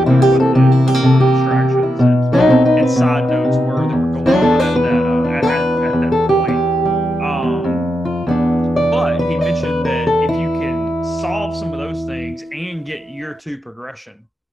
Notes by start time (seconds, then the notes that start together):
0.06 C3 E3 A#3 C4 E4
0.22 G4
0.39 C4 A4
0.55 C3 G4
0.72 E4
0.87 G3 G4
0.94 A#3
1.03 C3 A4
1.20 G4
1.51 C3
1.83 E4
1.99 B2
2.32 F#3 D#4 A4
2.47 B2 C4 A4
2.65 D#4 B4
2.79 C4 B4
2.96 B2
3.28 D#4
3.44 C3
3.77 D#3
3.93 E2
4.26 F#3 D4 E4
4.41 E2 E4 A4
4.59 D4 B4
4.75 B3 B4
4.91 E2
5.24 D4
5.42 E2 B4
5.77 D4
5.93 E2
6.12 A4
6.29 G4
6.47 E2 G4
6.85 G3
7.43 E2
7.64 F2
8.05 F4
8.27 E2 B3 D4
8.76 D5
9.19 B4
9.41 D5
9.63 B4
9.85 A#4
10.07 A4
10.29 E4